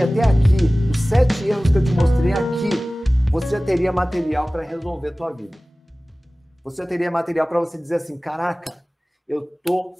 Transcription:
Already playing: C3 E3 G3 B3 G4
0.23 A1, ride
0.45 kick
0.59 ride
0.94 ride
1.15 B1, kick, ride
1.30 snare, hi-hat pedal, ride
1.51 snare
1.65 B1 D#3 F3 B3, kick, ride
1.86 snare
1.98 B3 B4, kick, ride
2.35 A#3 A#4, ride
2.71 snare, hi-hat pedal, ride
3.06 B1, ride
3.27 kick
3.42 C#4 C#5, ride
3.77 ride
3.97 B1, kick, ride
4.12 D#4 D#5, snare, hi-hat pedal, ride
4.32 kick, snare
4.47 kick, ride
4.67 E4 E5, snare
4.82 C2, kick, ride
5.18 D3 E3 B3, ride
5.38 snare, ride
5.53 snare, hi-hat pedal, ride
5.88 C2, ride
6.08 kick, snare, ride
6.23 D3 E3 B3, ride
6.58 ride
6.79 D2, kick, ride
6.93 snare, hi-hat pedal, ride
7.29 kick, ride
7.49 snare, ride

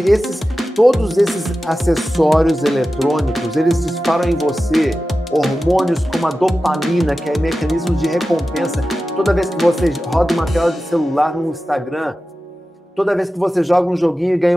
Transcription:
Already playing: F4 C5 F5 G#5
0.07 kick, closed hi-hat
0.15 closed hi-hat
0.24 C4, closed hi-hat
0.33 snare, closed hi-hat
0.41 kick, closed hi-hat
0.50 snare
0.59 C4, snare, closed hi-hat
0.67 snare, closed hi-hat
0.76 closed hi-hat
0.93 F3, kick, closed hi-hat
1.11 F3, closed hi-hat
1.19 closed hi-hat
1.28 snare, closed hi-hat
1.45 F3, kick, snare, closed hi-hat
1.54 closed hi-hat
1.63 snare, closed hi-hat
1.71 closed hi-hat
1.80 F3, kick, closed hi-hat
1.97 snare, closed hi-hat
2.06 kick, snare, closed hi-hat
2.15 F3, closed hi-hat
2.32 F3, kick, closed hi-hat
2.49 closed hi-hat
2.58 closed hi-hat
2.67 G#3 D#5, snare, closed hi-hat
2.84 kick, closed hi-hat
2.93 closed hi-hat
3.01 C4, closed hi-hat
3.10 snare, closed hi-hat
3.19 kick, closed hi-hat
3.27 snare
3.36 C4, snare, closed hi-hat
3.45 snare, closed hi-hat
3.53 closed hi-hat
3.71 F3, kick, closed hi-hat
3.88 F3, closed hi-hat
3.97 closed hi-hat
4.05 snare, closed hi-hat
4.23 F3, kick, snare, closed hi-hat
4.32 closed hi-hat
4.40 snare, closed hi-hat
4.49 closed hi-hat
4.58 G#3, kick, closed hi-hat
4.75 snare, closed hi-hat
4.84 kick, snare, closed hi-hat
4.92 F3, closed hi-hat
5.09 F3 D#4 F#4 A#4, kick, closed hi-hat
5.27 closed hi-hat
5.36 closed hi-hat
5.44 G#3 C#5, snare, closed hi-hat
5.62 kick, closed hi-hat
5.70 closed hi-hat
5.79 C#4, closed hi-hat
5.88 G#5, snare, closed hi-hat
5.96 kick, closed hi-hat
6.05 snare
6.14 C4, snare, closed hi-hat
6.22 snare, closed hi-hat
6.31 closed hi-hat
6.48 F#3, kick, closed hi-hat
6.66 F#3, closed hi-hat
6.74 closed hi-hat
6.83 snare, closed hi-hat
7.00 F3, kick, snare, closed hi-hat
7.09 closed hi-hat
7.18 snare, closed hi-hat
7.26 closed hi-hat
7.35 F3, kick, closed hi-hat
7.52 snare, closed hi-hat
7.61 kick, snare, closed hi-hat
7.70 F3, closed hi-hat
7.87 F3, kick, closed hi-hat
8.04 closed hi-hat
8.13 closed hi-hat
8.22 G#3, snare, closed hi-hat
8.39 kick, closed hi-hat
8.48 closed hi-hat
8.56 C#4, closed hi-hat
8.65 snare, closed hi-hat
8.74 kick, closed hi-hat
8.82 snare
8.91 C4, snare, closed hi-hat
9.00 snare, closed hi-hat
9.08 closed hi-hat
9.26 F#3, kick, closed hi-hat
9.43 F#3, closed hi-hat
9.52 closed hi-hat
9.60 snare, closed hi-hat
9.78 F3, kick, snare, closed hi-hat
9.86 closed hi-hat
9.95 snare, closed hi-hat
10.04 closed hi-hat
10.12 C#4, kick, closed hi-hat
10.30 snare, closed hi-hat
10.38 kick, snare, closed hi-hat
10.47 F3 F4, kick, crash
10.52 C5

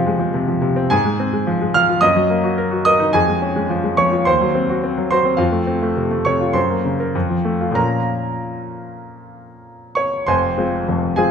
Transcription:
Already playing: F2 C3 F3 G#3 C4 F4 G#4 F5 G#5
0.06 G#3
0.19 F3
0.34 C3
0.48 F3
0.61 C3
0.76 C4
0.90 G#2 G#4 G#5
1.05 G#3
1.20 C4
1.33 G#3
1.47 F3
1.61 G#3
1.74 F3 F5 F6
1.89 F4
2.01 F#2 D#5 D#6
2.16 F#3
2.30 A#3
2.44 F#4
2.58 A#4
2.71 F#4
2.85 A#4 D#5 D#6
3.00 D#4
3.13 F2 G#4 G#5
3.28 G#3
3.42 C#4
3.56 G#3
3.70 F3
3.84 G#3
3.97 F3 C#5 C#6
4.12 F4
4.25 D#2 C5 C6
4.41 F#3
4.55 C4
4.69 F#4
4.84 C4
4.98 F#3
5.11 F#4 C5 C6
5.25 C4
5.37 F2 F4 F5
5.52 A3
5.67 C4
5.82 A3
5.96 C3
6.11 A3
6.25 C3 C#5 C#6
6.41 F4
6.53 F#2 C5 C6
6.70 A#3
6.85 C#3
7.00 A#4
7.15 F2
7.30 F3
7.45 A3
7.61 F4
7.71 A#2 F3 A#3 C#4
7.75 A#4 A#5
9.95 C#5 C#6
10.27 F1 F2 C5 G#5 C6
10.58 G#3 C4 F4
10.88 F1 F2
11.16 G#3 C4 F4 G#4 G#5

